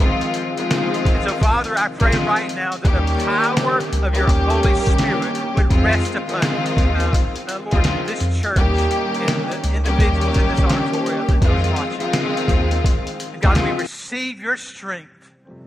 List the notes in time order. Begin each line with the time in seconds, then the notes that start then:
0.00 D#3 F3 G#3 C4 F4
0.21 closed hi-hat
0.34 closed hi-hat
0.56 D#3 F3 G#3 C4 F4, closed hi-hat
0.71 snare, closed hi-hat
0.94 closed hi-hat
1.05 kick, closed hi-hat
1.28 closed hi-hat
1.42 kick, closed hi-hat
1.64 closed hi-hat
1.77 closed hi-hat
1.99 D#3 F3 G#3 C4 F4, kick, closed hi-hat
2.12 snare, closed hi-hat
2.36 closed hi-hat
2.49 closed hi-hat
2.72 closed hi-hat
2.84 D#2 D#3 G3 A#3 C#4 G4, kick, closed hi-hat
3.07 closed hi-hat
3.20 closed hi-hat
3.44 closed hi-hat
3.57 snare, closed hi-hat
3.80 snare, closed hi-hat
3.93 C#2, closed hi-hat
4.13 D#3 G3 A#3 C#4 G4, closed hi-hat
4.28 D#2, kick, closed hi-hat
4.50 closed hi-hat
4.63 kick, closed hi-hat
4.86 kick, closed hi-hat
4.98 snare, closed hi-hat
5.22 closed hi-hat
5.35 closed hi-hat
5.57 kick, closed hi-hat
5.70 F2 D#3 F3 G#3 C4 F4, kick, closed hi-hat
5.93 closed hi-hat
6.05 closed hi-hat
6.28 D#3 F3 G#3 C4 F4, closed hi-hat
6.42 snare, closed hi-hat
6.66 closed hi-hat
6.77 D#2, kick, closed hi-hat
7.00 closed hi-hat
7.13 kick, closed hi-hat
7.36 closed hi-hat
7.49 closed hi-hat
7.71 D#2 D#3 F3 G#3 C4 F4, kick, closed hi-hat
7.84 snare, closed hi-hat
8.08 closed hi-hat
8.20 F2, closed hi-hat
8.43 closed hi-hat
8.56 D#2 D#3 G3 A#3 C#4 G4, kick, closed hi-hat
8.78 closed hi-hat
8.91 closed hi-hat
9.14 closed hi-hat
9.28 snare, closed hi-hat
9.51 closed hi-hat
9.64 C#2, closed hi-hat
9.85 D#3 G3 A#3 C#4 G4, closed hi-hat
9.99 D#2, kick, closed hi-hat
10.21 closed hi-hat
10.34 kick, closed hi-hat
10.57 kick, closed hi-hat
10.69 snare, closed hi-hat
10.93 closed hi-hat
11.06 closed hi-hat
11.29 kick, closed hi-hat
11.42 F2 D#3 F3 G#3 C4 F4, kick, closed hi-hat
11.64 closed hi-hat
11.76 closed hi-hat
11.99 D#3 F3 G#3 C4 F4, closed hi-hat
12.13 snare, closed hi-hat
12.37 closed hi-hat
12.48 D#2, kick, closed hi-hat
12.71 closed hi-hat
12.84 kick, closed hi-hat
13.07 closed hi-hat
13.20 closed hi-hat
13.42 D#2 D#3 F3 G#3 C4 F4, kick, closed hi-hat
13.55 snare, closed hi-hat
13.79 closed hi-hat